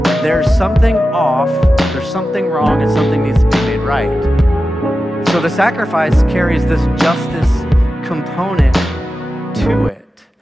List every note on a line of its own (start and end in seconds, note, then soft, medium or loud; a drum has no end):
0.00 2.59 B2 medium
0.00 2.61 D#3 medium
0.00 2.62 D#3 medium
0.00 9.89 F#3 medium
0.00 2.60 B3 medium
0.00 2.62 B3 medium
0.00 2.61 C#4 medium
0.00 2.64 A4 medium
0.04 0.52 D#5 loud
0.04 snare loud
0.04 clap medium
0.04 tambourine medium
0.33 muted upright bass stroke soft
0.47 0.85 D#2 medium
0.47 0.92 E5 loud
0.47 kick medium
0.76 kick loud
0.93 1.33 D#5 loud
1.38 2.25 C#5 loud
1.63 2.01 E2 medium
1.63 kick medium
1.78 snare loud
1.78 clap medium
1.78 tambourine medium
2.23 2.69 B4 loud
2.60 4.76 A2 medium
2.60 4.77 A3 medium
2.60 2.73 C4 soft
2.66 4.20 A1 loud
2.66 6.10 A3 medium
2.66 6.10 C#4 medium
2.66 4.79 D#4 medium
2.66 4.01 A4 loud
2.66 4.80 G#5 medium
2.70 4.81 C#4 medium
2.70 4.81 B4 medium
2.96 snare soft
3.36 kick medium
3.51 snare loud
3.51 clap medium
3.51 tambourine medium
4.00 5.71 G#4 loud
4.24 4.37 C#2 medium
4.39 4.77 E2 medium
4.39 kick medium
4.80 6.12 A2 soft
4.80 6.10 A3 soft
4.80 6.12 C#4 soft
4.80 6.13 D#4 soft
4.84 6.14 G#4 soft
4.84 6.14 C#5 medium
5.26 snare loud
5.26 clap medium
5.26 tambourine medium
6.08 9.54 B2 medium
6.08 9.55 A3 medium
6.13 6.89 B1 medium
6.13 9.57 D#3 medium
6.13 9.57 B3 medium
6.13 9.57 C#4 medium
6.13 9.58 D#4 medium
6.13 kick loud
6.19 9.59 B4 medium
6.99 snare loud
6.99 clap loud
6.99 tambourine medium
7.29 muted upright bass stroke soft
7.43 7.81 D#2 loud
7.43 kick medium
7.72 kick loud
8.59 8.97 E2 medium
8.59 kick loud
8.73 snare loud
8.73 clap medium
8.73 tambourine medium
9.56 9.89 A2 medium
9.56 9.89 G#3 medium
9.61 9.89 A1 loud
9.61 9.89 G#3 medium
9.61 9.89 C#4 medium
9.61 9.89 D#4 medium
9.66 9.72 A#4 medium
9.73 9.89 B4 medium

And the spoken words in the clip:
there's something off, there's something wrong, and something needs to be made right. So the sacrifice carries this justice component to it.